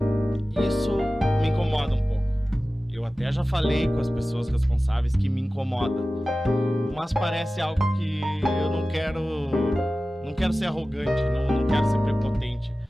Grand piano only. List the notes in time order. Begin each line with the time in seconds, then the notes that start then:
Already playing: A#3 D4 D#4 G4 A#4 D#5
0.56 A#3 C4 D#4 G4 A#4 D5
0.99 F5
1.21 A#4 D#5 G5
3.63 A#3 D4 D#4 G4
5.80 G#3 C4 D#4 G4
6.26 C5 D#5 G5
6.46 G#3 C4 D#4 G4
7.16 C5 D#5 G#5
7.81 C6
8.23 A#5
8.43 G#3 C4 D#4 G4 G#5
8.47 C5 D#5
9.53 G#3 C4 D#4 G4
9.76 G#4 C5 F5
11.06 G4 A#4 D#5
11.49 A#3 C4 D#4 G4 G5
11.71 D5 D#5 A#5